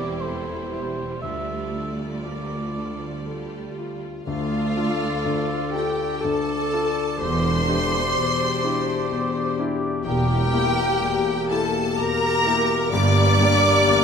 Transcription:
Already playing: E1 E2 G3 C4 E4 G4 A#4 C5 D5
0.20 A4 C5
0.72 E4 G4
1.22 D2 F4 A4 D5 E5
1.75 D4
2.23 F4 A#4 D5
2.76 D4 A4
3.26 G4 A4
3.77 F4
4.25 D2 D3 D4 F4 A4 D5 F5
4.77 D4 F4 A4
5.25 D2 D3
5.72 D4 F4 G4 G5
5.76 A4
6.20 A4 D5 A5
6.24 D2 D3
6.73 D4 F4 A4
7.18 E1 E2 G4 C5 D5 C6
7.68 D4 E4 G4
8.15 E1 E2 G4
8.64 D4 E4 G4
9.11 E1 E2
9.59 D4 E4 G4
10.03 E1 E2 A#3 G4 A#4 G5
10.53 A#3 E4 G4
11.01 E1 E2
11.47 A#3 E4 A4 A5
11.52 G4
11.95 E1 E2 G4 A#4 A#5
12.00 A#4
12.46 A#3 E4 G4
12.89 G1 G2 G4 A#4 D5 D6
12.94 G1 G2
13.41 A#3 D4 G4
13.88 G1 G2

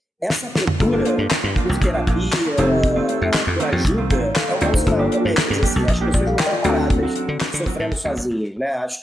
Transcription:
0.30 snare
0.55 snare
0.67 mid tom
0.80 G1 A#3 D4 F4 A4, muted clean electric guitar stroke, kick, closed hi-hat
0.93 F3 A#3 D4 F4
1.05 F3 A#3 D4 F4, closed hi-hat
1.18 G2, muted clean electric guitar stroke
1.31 muted clean electric guitar stroke, muted slap bass stroke, snare, clap, closed hi-hat
1.44 G2, muted clean electric guitar stroke
1.56 F3 A#3 D4 F4, kick, closed hi-hat
1.69 C2 F3 A#3 D4 G4
1.82 A#1, muted clean electric guitar stroke, kick, closed hi-hat
1.94 F3 A#3 D4 F4
2.07 A#1 F3 A#3 D4 F4, kick, closed hi-hat
2.20 muted clean electric guitar stroke
2.32 muted clean electric guitar stroke, snare, clap, closed hi-hat
2.45 muted clean electric guitar stroke
2.58 F1 D#3 A3 C4 D#4 F4 G4 A4, closed hi-hat
2.71 muted clean electric guitar stroke
2.84 muted clean electric guitar stroke, kick, closed hi-hat
2.96 D#3 A3 C4 F4
3.09 D#3 A3 C4 F4, closed hi-hat
3.21 F2, muted clean electric guitar stroke
3.34 muted clean electric guitar stroke, muted slap bass stroke, snare, clap, closed hi-hat
3.47 F2, muted clean electric guitar stroke
3.59 D#3 A3 C4 F4, closed hi-hat
3.72 F2 D#3 A3 C4 G4
3.85 C2, muted clean electric guitar stroke, kick, closed hi-hat
3.98 D#3 A3 C4 F4
4.10 A1 D#3 A3 C4 F4, kick, closed hi-hat
4.23 muted clean electric guitar stroke
4.35 A4 F5, snare, clap, closed hi-hat
4.48 muted clean electric guitar stroke
4.61 D2 D#3 A3 C4 F4 D5, closed hi-hat
4.74 D#4 C5, muted clean electric guitar stroke, kick
4.87 G1 A#3 D4 F4 A4, muted clean electric guitar stroke, kick, closed hi-hat
4.99 F3 A#3 D4 G4
5.12 F3 A#3 D4 G4, closed hi-hat
5.25 G2, muted clean electric guitar stroke
5.37 muted clean electric guitar stroke, muted slap bass stroke, snare, clap, closed hi-hat
5.50 G2, muted clean electric guitar stroke
5.63 F3 A#3 D4 G4, kick, closed hi-hat
5.76 C2 F3 A#3 D4 A4
5.88 A#1, muted clean electric guitar stroke, kick, closed hi-hat
6.01 F3 A#3 D4 G4
6.14 A#1 F4 D5, muted clean electric guitar stroke, kick, closed hi-hat
6.27 A4 F5, muted clean electric guitar stroke
6.39 A#4 G5, muted clean electric guitar stroke, snare, clap, closed hi-hat
6.52 F4 D5, muted clean electric guitar stroke
6.64 D2 F#3 C4 D4 F#4 A4, closed hi-hat
6.77 muted clean electric guitar stroke
6.90 muted clean electric guitar stroke, kick, closed hi-hat
7.03 F#3 C4 D4 F#4
7.15 F#3 C4 D4 F#4, closed hi-hat
7.28 D3, muted clean electric guitar stroke
7.41 muted clean electric guitar stroke, muted slap bass stroke, snare, clap, closed hi-hat
7.54 D3, muted clean electric guitar stroke
7.66 F#3 C4 D4 F#4, kick, closed hi-hat
7.79 A2 F#3 C4 D4 A4
7.92 muted clean electric guitar stroke, kick, closed hi-hat
8.04 D2 F#3 C4 D4 F#4
8.17 C2 F#3 C4 D4 F#4, kick, closed hi-hat
8.30 C2, muted clean electric guitar stroke
8.43 muted clean electric guitar stroke, snare
8.56 F#1, muted clean electric guitar stroke
8.68 G1 F#3 C4 D4 F#4 A4, snare
8.81 A1, muted clean electric guitar stroke, snare

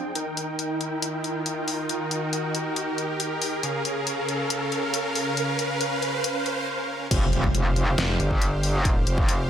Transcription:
Already playing: F3 C4 G#4 G5, riser
0.15 D#3 D#4 A#4, closed hi-hat
0.37 closed hi-hat
0.59 closed hi-hat
0.81 closed hi-hat
1.02 closed hi-hat
1.24 closed hi-hat
1.46 closed hi-hat
1.68 open hi-hat
1.89 closed hi-hat
2.11 closed hi-hat
2.33 closed hi-hat
2.55 closed hi-hat
2.76 closed hi-hat
2.98 closed hi-hat
3.20 closed hi-hat
3.42 open hi-hat
3.63 C#3 C#4 F5, closed hi-hat
3.85 closed hi-hat
4.07 closed hi-hat
4.29 closed hi-hat
4.50 closed hi-hat
4.72 closed hi-hat
4.94 closed hi-hat
5.15 open hi-hat
5.37 closed hi-hat
5.59 closed hi-hat
5.81 closed hi-hat
6.02 closed hi-hat
6.24 closed hi-hat
6.46 closed hi-hat
7.11 F1 G4 C5 F5, kick, closed hi-hat, crash, impact
7.33 closed hi-hat
7.44 kick
7.55 closed hi-hat
7.76 closed hi-hat
7.98 F1, snare, closed hi-hat
8.20 G1, closed hi-hat
8.31 kick
8.42 closed hi-hat
8.63 open hi-hat
8.85 kick, closed hi-hat
9.07 F1, closed hi-hat
9.18 kick
9.29 closed hi-hat

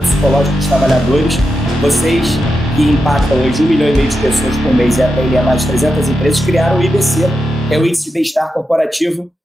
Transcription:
Already playing: F2 C3 F3
0.12 G1 G2 D3 G3, kick, open hi-hat
0.62 open hi-hat
0.88 F1 F2 C3 F3, snare, open hi-hat
1.39 D1 D2 A2 D3, kick, open hi-hat
1.65 D#1 D#2 A#2 D#3, snare
1.93 snare
2.16 D1 D2 A2 D3
2.29 high tom
2.42 D#1 D#2 A#2 D#3, mid tom
2.93 floor tom
3.06 floor tom
3.17 D1 D2 A2 D3, kick, snare
3.94 D1 D2 A2, kick, crash
3.98 D3

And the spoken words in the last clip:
psicológico dos trabalhadores, vocês, que impactam hoje um milhão e meio de pessoas por mês e atendem a mais de 300 empresas, criaram o IBC, que é o Índice de Bem-Estar Corporativo.